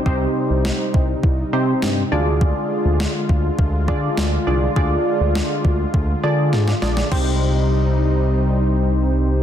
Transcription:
<<
  \new Staff \with { instrumentName = "Analog polysynth" } { \time 4/4 \key c \minor \tempo 4 = 102 <c' ees' g' c''>4. r4 <c' ees' g' c''>4 <d' f' aes' d''>8~ | <d' f' aes' d''>4 r4. <d' f' aes' d''>4 <d' f' aes' d''>8 | <d' f' aes' d''>4. r4 <d' f' aes' d''>4 <d' f' aes' d''>8 | <c' ees' g' c''>1 | }
  \new Staff \with { instrumentName = "Analog synth pad" } { \clef bass \time 4/4 \key c \minor <c g ees'>2.~ <c g ees'>8 <d aes f'>8~ | <d aes f'>1~ | <d aes f'>1 | <c g ees'>1 | }
  \new Staff \with { instrumentName = "Analog synth bass" } { \clef bass \time 4/4 \key c \minor c,8 r16 c,8 r16 c,8 c,8 c8 g,8 d,8~ | d,8 r16 d,8 r16 d,8 d,8 d8 d,8 c,8 | d,8 r16 d,8 r16 d,8 d,8 d8 aes,8 bes,,8 | c,1 | }
  \new DrumStaff \with { instrumentName = "Drums" } \drummode { \time 4/4 bd4 sn8 bd8 bd4 sn4 | bd4 sn8 bd8 bd8 bd8 sn4 | bd4 sn8 bd8 bd4 sn16 sn16 sn16 sn16 | <cymc bd>4 r4 r4 r4 | }
>>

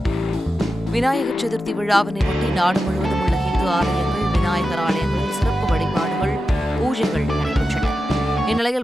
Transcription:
<<
  \new Staff \with { instrumentName = "Lead electric guitar" } { \time 4/4 \key d \major \tempo 4 = 112 r1 | r4. a'4. d''4 | cis''8 b'8 b'2~ b'8 r8 | r4. d''16 e''16 fis''8 d''4 cis''8 | }
  \new Staff \with { instrumentName = "Overdriven electric guitar" } { \time 4/4 \key d \major r1 | d8 fis8 fis8 cis'8 fis'8 cis'8 fis'8 a8 | g8 b8 g8 d'8 fis'8 d'8 fis'8 b8 | d8 a8 d8 cis'8 fis'8 cis'8 fis'8 a8 | }
  \new Staff \with { instrumentName = "Overdriven electric guitar" } { \clef bass \time 4/4 \key d \major <a, e g>8 <a, e>8 <a, e>8 <a, e>8 <a, e g>8 <a, e>8 <a, e>8 <a, e>8 | <d fis a>8 <d fis>8 <d fis>8 <d fis>8 <d fis>8 <d fis>8 <d fis a>8 <d fis>8 | <g, d g>8 <g, d>8 <g, d>8 <g, d>8 <g, d>8 <g, d>8 <g, d g>8 <g, d>8 | <d a d'>8 <d a>8 <d a>8 <d a>8 <d a>8 <d a>8 <d a d'>8 <d a>8 | }
  \new Staff \with { instrumentName = "Picked electric bass" } { \clef bass \time 4/4 \key d \major a,,8. e,16 a,,4 r2 | d,16 d,8 r8 d,8. cis,8 r8 cis,8. a,,16 | g,,16 d,8 r8 cis,8 r16 g,,8 g,,8 r8 cis,16 r16 | d,16 d,8 r8 d,8. cis,8 r8 cis,8. e,16 | }
  \new DrumStaff \with { instrumentName = "Drums" } \drummode { \time 4/4 <hho bd>8 hho8 <hho sn>8 hho8 r4 r4 | <cymc bd>4 <hho sn>4 <hho bd>8 bd8 <hho sn>4 | <hho bd>4 <hho sn>8. sn16 <hho bd>8 bd8 <hho sn>4 | <hho bd>4 <hho sn>4 <hho bd>8 bd8 <hho sn>4 | }
>>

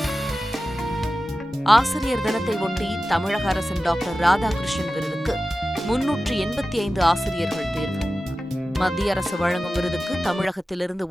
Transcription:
<<
  \new Staff \with { instrumentName = "Overdriven electric guitar" } { \time 7/8 \key c \minor \tempo 4 = 120 des''8 ces''8 bes'2 r8 | c''8 c''4 f''4. ees''8 | cis''8 b'8 a'4 cis''4. | f''4. ees''8 ees''4 r8 |
e''2. r8 | c''8 c''4 ees''4. d''8 | }
  \new Staff \with { instrumentName = "Soprano saxophone" } { \time 7/8 \key c \minor des''8 ces''8 bes'2 r8 | c''8 c''4 f''4. ees''8 | cis''8 b'8 a'4 cis''4. | f''4. ees''8 ees''4 r8 |
e''2. r8 | c''8 c''4 ees''4. d''8 | }
  \new Staff \with { instrumentName = "Clean electric guitar" } { \time 7/8 \key c \minor ees'8 r8 g'8 f'8 ees'8 r16 des'8 r16 | f'8 r8 ges'8 ees'8 des'8 r16 c'8 r16 | dis'8 r8 fis'8 dis'8 cis'8 r16 b8 r16 | ees'8 r8 g'8 ees'8 d'8 r16 c'8 r16 |
e'8 r8 g'8 e'8 d'8 r16 c'8 r16 | ees'8 r8 g'8 ees'8 d'8 r16 c'8 r16 | }
  \new Staff \with { instrumentName = "Tine electric piano" } { \time 7/8 \key c \minor r2 r8 aes''8 ees''8 | r2. r8 | r2. r8 | r2. r8 |
r2 r8 g''16 e''16 e''8 | r2. r8 | }
  \new Staff \with { instrumentName = "Tine electric piano" } { \time 7/8 \key c \minor r4 <ees aes des' f'>8 <ees aes des' ees'>4. r16 <ees aes des' f'>16 | r4 <ees aes des' f'>8 <ees aes des' ges'>8 <ees aes des' f'>8. r16 <ees aes des' f'>8 | r4 <cis fis b dis'>8 <cis fis b dis'>4. r16 <cis fis b dis'>16 | r4 <d g c' f'>8 <d g c' f'>8 <d c' g' aes'>8. r16 <d g c' f'>8 |
r4 <d g c' e'>8 <d g c' e'>4. r16 <d g c' g'>16 | r4 <f bes ees' aes'>8 <f bes ees' bes'>8 <f bes ees' g'>8. r16 <f bes ees' aes'>8 | }
  \new Staff \with { instrumentName = "Fretless electric bass" } { \clef bass \time 7/8 \key c \minor des,8. aes,,16 r16 ces,8 aes,,8. des,16 r16 des8 | ges,8 r16 des,16 r16 ges,16 r16 ges8 f,16 r16 ges,16 r16 bes,,16 | dis,8. b,,16 r16 cis,8 b,,8. dis,16 r16 dis8 | aes,,8 r16 ees,16 r16 aes,,16 r16 aes,8 g,,16 r16 aes,,16 r16 bes,,16 |
c,8. g,16 r16 bes,,8 g,8. c,16 r16 c8 | f,8 r16 c,16 r16 f,16 r16 f8 ees,16 r16 f,16 r16 f16 | }
  \new DrumStaff \with { instrumentName = "Drums" } \drummode { \time 7/8 <hh bd>8 <hh bd>8 <hh sn>8 hh8 <hh bd>8 hh8 hh8 | <hh bd>8 <hh bd>8 <hh sn>8 hh8 <hh bd>8 <hh sn>8 hh8 | <hh bd>8 <hh bd>8 <hh sn>8 hh8 <hh bd>8 <hh sn>8 <hh sn>8 | <hh bd>8 <hh bd>8 <hh sn>8 hh8 <hh bd>8 hh8 <hh sn>8 |
<hh bd>8 <hh bd>8 <hh sn>8 hh8 <hh bd>8 hh8 hh8 | <hh bd>8 <hh bd>8 <hh sn>8 hh8 <hh bd>8 <hh sn>8 <hh sn>8 | }
>>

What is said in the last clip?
ஆசிரியர் தினத்தை ஒட்டி தமிழக அரசின் டாக்டர் ராதாகிருஷ்ணன் விருதுக்கு முன்னூற்று எண்பத்தி ஐந்து ஆசிரியர்கள் தேர்வு. மத்திய அரசு வழங்கும் விருதுக்கு தமிழகத்திலிருந்து